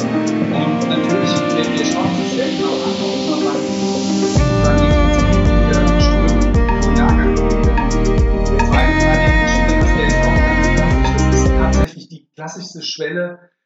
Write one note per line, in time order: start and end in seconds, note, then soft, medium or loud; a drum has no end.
0.00 2.15 F1 medium
0.00 2.19 A#2 medium
0.00 2.19 D#3 medium
0.00 0.56 A3 loud
0.00 0.13 C4 medium
0.00 0.87 G4 medium
0.00 0.88 D#5 medium
0.00 riser medium
0.00 shaker soft
0.14 0.27 D#4 medium
0.27 0.41 F4 medium
0.27 shaker medium
0.42 0.54 F3 medium
0.54 0.68 F3 medium
0.54 1.12 A#3 medium
0.54 2.18 C5 medium
0.69 0.82 A#3 medium
0.74 2.18 F4 medium
0.81 0.95 C4 medium
0.81 shaker medium
0.95 1.09 D#4 medium
1.09 1.65 D4 loud
1.09 1.22 F4 medium
1.09 shaker soft
1.23 1.35 F3 medium
1.36 1.50 F3 medium
1.36 shaker medium
1.50 1.63 A#3 medium
1.50 shaker soft
1.64 2.18 C4 loud
1.64 1.77 C4 medium
1.64 shaker soft
1.77 1.91 D#4 medium
1.77 shaker soft
1.91 2.04 F4 medium
1.91 shaker medium
2.05 2.18 F3 medium
2.18 2.31 G3 medium
2.32 2.45 C4 medium
2.45 2.58 D#4 medium
2.59 2.72 G4 loud
2.72 2.86 C5 medium
2.86 2.99 G3 medium
3.00 3.13 G3 medium
3.13 3.27 C4 medium
3.27 3.41 D#4 medium
3.27 swell medium
3.41 3.54 G4 loud
3.55 3.68 C5 medium
3.68 3.80 G3 medium
3.82 3.95 G3 medium
3.95 4.08 C4 medium
4.08 4.22 D#4 medium
4.08 high tom medium
4.22 4.36 G4 loud
4.22 mid tom medium
4.35 6.52 G1 medium
4.35 4.49 F3 medium
4.35 6.55 F3 medium
4.35 5.42 D4 loud
4.35 kick loud
4.35 sub drop medium
4.35 shaker soft
4.49 4.63 G3 medium
4.63 4.77 A#3 medium
4.63 9.61 A#3 medium
4.63 shaker medium
4.72 4.90 D4 medium
4.72 6.56 D5 medium
4.78 shaker soft
4.91 5.04 F4 medium
4.91 kick loud
4.91 shaker soft
5.05 5.17 F3 medium
5.18 5.31 F3 medium
5.18 shaker medium
5.32 5.45 G3 medium
5.32 shaker soft
5.45 5.59 A#3 medium
5.45 6.51 D4 loud
5.45 kick loud
5.45 shaker soft
5.59 5.72 D4 loud
5.73 5.86 F4 medium
5.73 shaker medium
5.87 5.99 F3 medium
5.87 shaker soft
6.00 6.13 F3 medium
6.00 kick loud
6.00 shaker soft
6.14 6.27 G3 medium
6.27 6.41 A#3 medium
6.27 shaker medium
6.41 6.54 D4 medium
6.41 shaker soft
6.54 8.70 D#1 medium
6.54 8.73 D#3 medium
6.54 7.38 A#3 loud
6.54 6.68 A#4 medium
6.54 kick loud
6.54 shaker soft
6.69 6.81 G3 medium
6.69 low woodblock medium
6.82 6.95 G3 medium
6.82 shaker medium
6.96 7.09 A#3 medium
6.96 shaker soft
7.09 7.23 D#4 medium
7.09 kick loud
7.09 shaker soft
7.23 7.36 G4 loud
7.37 7.66 A3 medium
7.37 7.50 A#4 medium
7.37 shaker medium
7.50 7.63 G3 medium
7.50 11.84 D#5 medium
7.50 shaker soft
7.64 7.77 G3 medium
7.64 8.46 A#3 medium
7.64 kick loud
7.64 shaker soft
7.78 7.91 A#3 medium
7.78 low woodblock medium
7.91 8.05 D#4 medium
7.91 shaker medium
8.05 8.18 G4 medium
8.05 shaker soft
8.18 8.32 A#4 medium
8.18 kick loud
8.18 shaker soft
8.33 8.46 G3 medium
8.46 8.59 G3 medium
8.46 shaker medium
8.59 8.73 A#3 medium
8.59 low woodblock medium
8.59 shaker soft
8.72 10.88 F1 medium
8.72 10.91 F3 medium
8.72 8.86 C4 medium
8.72 9.78 D#4 loud
8.72 kick loud
8.72 shaker soft
8.87 11.84 C4 medium
8.87 9.00 D#4 loud
9.00 9.13 F4 medium
9.00 shaker medium
9.14 9.26 F3 medium
9.14 shaker soft
9.27 9.41 F3 medium
9.27 kick loud
9.27 shaker soft
9.41 9.54 A#3 medium
9.54 9.68 C4 medium
9.54 shaker medium
9.68 9.81 D#4 loud
9.68 shaker soft
9.72 11.79 A#4 medium
9.81 10.94 D#4 loud
9.81 9.95 F4 medium
9.81 kick loud
9.81 shaker soft
9.95 10.07 F3 medium
10.08 10.22 F3 medium
10.08 shaker medium
10.22 10.36 A#3 medium
10.22 shaker soft
10.36 10.50 C4 medium
10.36 kick loud
10.36 shaker soft
10.50 10.63 D#4 loud
10.64 10.77 F4 medium
10.64 shaker medium
10.77 10.91 F3 medium
10.77 shaker soft
10.91 11.84 C2 medium
10.91 11.84 D#3 medium
10.91 11.04 G3 medium
10.91 11.76 C4 loud
10.91 kick loud
10.91 shaker soft
11.04 11.18 C4 medium
11.04 low woodblock medium
11.18 11.31 D#4 medium
11.18 shaker medium
11.32 11.45 G4 loud
11.32 shaker soft
11.46 11.59 C5 medium
11.46 kick loud
11.46 shaker soft
11.59 11.72 G3 medium
11.73 11.84 G3 medium
11.73 11.84 D4 loud
11.73 shaker medium